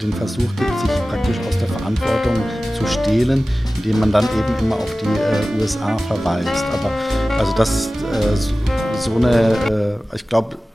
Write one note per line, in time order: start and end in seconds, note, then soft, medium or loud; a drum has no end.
0.00 0.11 E2 medium
0.00 ride soft
0.12 0.39 F2 medium
0.12 0.28 F3 medium
0.12 0.27 A3 soft
0.12 0.28 C4 soft
0.12 0.28 E4 medium
0.12 kick soft
0.12 ride soft
0.39 0.67 G2 medium
0.39 kick soft
0.39 hi-hat pedal medium
0.39 ride medium
0.57 0.94 F3 medium
0.57 0.94 A3 medium
0.57 0.94 C4 soft
0.57 0.94 D4 medium
0.57 0.72 G4 medium
0.57 ride soft
0.68 0.94 A2 medium
0.68 0.86 F4 medium
0.68 kick soft
0.68 ride soft
0.85 1.01 D4 medium
0.85 kick medium
0.85 ride medium
0.95 1.03 F2 medium
0.95 hi-hat pedal medium
0.95 high tom soft
1.00 1.13 D2 soft
1.00 1.14 C4 medium
1.13 1.22 C2 medium
1.13 1.29 B3 medium
1.13 high tom medium
1.23 1.50 G2 medium
1.23 1.40 F3 medium
1.23 1.40 A3 soft
1.23 1.40 A#3 soft
1.23 1.40 D4 medium
1.23 kick medium
1.23 crash medium
1.27 1.71 A#3 medium
1.41 snare soft
1.51 1.78 F#2 medium
1.51 kick soft
1.51 hi-hat pedal soft
1.51 ride medium
1.69 1.79 F3 medium
1.69 1.79 A3 medium
1.69 1.79 A#3 medium
1.69 1.79 C#4 medium
1.69 ride soft
1.78 1.95 F2 medium
1.78 kick soft
1.78 ride soft
1.96 muted upright bass stroke soft
1.96 kick medium
1.96 ride medium
2.00 2.40 C4 medium
2.06 2.23 E2 medium
2.06 hi-hat pedal medium
2.24 muted upright bass stroke soft
2.24 kick soft
2.24 ride soft
2.35 2.62 D2 medium
2.35 2.51 F3 medium
2.35 2.52 A3 medium
2.35 2.52 A#3 soft
2.35 2.82 A#3 medium
2.35 2.52 D4 medium
2.35 kick soft
2.35 ride medium
2.63 2.90 A#1 medium
2.63 kick soft
2.63 hi-hat pedal medium
2.63 ride medium
2.80 2.90 F3 medium
2.80 2.91 A3 medium
2.80 2.91 A#3 medium
2.80 2.97 C4 medium
2.80 2.91 E4 medium
2.80 ride soft
2.91 3.18 G1 medium
2.91 3.10 D4 medium
2.91 kick soft
2.91 ride soft
3.08 ride medium
3.19 3.46 F1 medium
3.19 kick soft
3.19 hi-hat pedal medium
3.36 ride soft
3.47 3.74 A#1 medium
3.47 kick soft
3.47 ride soft
3.65 snare soft
3.75 4.02 G1 medium
3.75 kick soft
3.75 hi-hat pedal medium
3.75 ride medium
3.92 4.02 F3 medium
3.92 4.02 A3 medium
3.92 4.03 A#3 medium
3.92 4.03 D4 medium
3.92 snare soft
3.92 ride soft
4.02 4.29 D2 medium
4.02 kick soft
4.02 ride soft
4.20 4.62 C4 medium
4.20 snare medium
4.20 ride medium
4.30 4.57 C#2 medium
4.30 hi-hat pedal soft
4.48 ride soft
4.59 4.86 D2 medium
4.59 5.05 A3 medium
4.59 kick soft
4.59 ride medium
4.69 snare soft
4.78 snare soft
4.86 5.03 E2 medium
4.86 kick soft
4.86 hi-hat pedal medium
4.86 ride medium
5.04 5.14 F3 medium
5.04 5.14 A3 medium
5.04 5.18 C4 medium
5.04 5.14 C4 soft
5.04 5.15 E4 medium
5.04 muted upright bass stroke soft
5.04 ride soft
5.15 5.42 A2 medium
5.15 5.33 D4 medium
5.15 kick soft
5.15 ride medium
5.32 5.42 F3 medium
5.32 5.42 A3 medium
5.32 5.42 C4 medium
5.32 5.72 D4 medium
5.32 5.42 E4 medium
5.32 snare soft
5.42 5.59 G2 medium
5.42 kick soft
5.42 hi-hat pedal medium
5.42 ride medium
5.59 muted upright bass stroke soft
5.59 snare soft
5.59 ride soft
5.70 5.97 A2 medium
5.70 5.87 C#4 medium
5.70 kick soft
5.70 ride soft
5.88 5.92 D4 medium
5.98 6.26 F2 medium
5.98 6.33 E4 medium
5.98 kick soft
5.98 hi-hat pedal medium
5.98 ride medium
6.15 6.52 G3 medium
6.15 6.52 A3 medium
6.15 6.53 C#4 medium
6.15 6.53 E4 medium
6.15 ride soft
6.26 6.53 E2 medium
6.26 kick soft
6.26 ride soft
6.44 6.87 C#4 medium
6.44 snare soft
6.54 6.81 D2 medium
6.54 kick soft
6.54 hi-hat pedal soft
6.54 ride medium
6.71 snare soft
6.71 ride soft
6.81 6.98 C#2 medium
6.81 kick soft
6.81 ride medium
6.86 7.29 C4 medium
7.00 muted upright bass stroke soft
7.10 7.37 A1 medium
7.10 7.26 G3 medium
7.10 7.26 A3 soft
7.10 7.27 C#4 medium
7.10 7.27 E4 medium
7.10 kick soft
7.10 hi-hat pedal medium
7.10 ride medium
7.29 7.43 C#4 medium
7.38 7.65 G1 medium
7.38 7.57 E4 medium
7.38 kick soft
7.38 ride medium
7.56 7.60 A3 medium
7.66 7.82 A1 medium
7.66 7.82 G3 medium
7.66 7.82 A3 medium
7.66 7.96 C#4 medium
7.66 7.83 C#4 medium
7.66 7.83 E4 medium
7.66 kick soft
7.66 hi-hat pedal soft
7.66 ride medium
7.83 muted upright bass stroke soft
7.83 ride soft
7.94 8.21 F1 medium
7.94 8.05 D4 medium
7.94 kick soft
7.94 ride soft
8.03 8.14 E4 loud
8.12 8.22 C4 medium
8.12 snare medium
8.20 8.49 G1 medium
8.20 8.38 F3 medium
8.20 8.38 A3 medium
8.20 8.38 C4 medium
8.20 8.58 D4 medium
8.20 8.38 E4 medium
8.20 kick soft
8.20 hi-hat pedal medium
8.20 ride medium
8.49 8.76 A1 medium
8.49 kick soft
8.49 ride medium
8.66 9.10 C4 medium
8.66 kick medium
8.66 ride medium
8.77 9.04 D2 medium
8.77 8.93 F3 soft
8.77 8.94 A3 soft
8.77 8.94 C4 soft
8.77 8.94 E4 medium
8.77 hi-hat pedal soft
8.94 ride soft
9.04 9.32 F2 medium
9.04 kick soft
9.04 ride medium
9.08 9.54 A3 medium
9.21 9.59 F3 medium
9.21 9.59 A3 medium
9.21 9.59 C4 medium
9.21 9.60 E4 medium
9.21 kick medium
9.21 ride soft
9.32 9.60 C3 medium
9.32 kick soft
9.32 hi-hat pedal medium
9.32 ride medium
9.42 snare soft
9.50 9.62 C4 medium
9.50 snare soft
9.50 ride soft
9.61 9.68 A2 medium
9.61 9.68 G3 medium
9.61 9.68 A3 medium
9.61 9.68 C#4 medium
9.61 9.68 E4 medium
9.61 kick soft
9.61 ride medium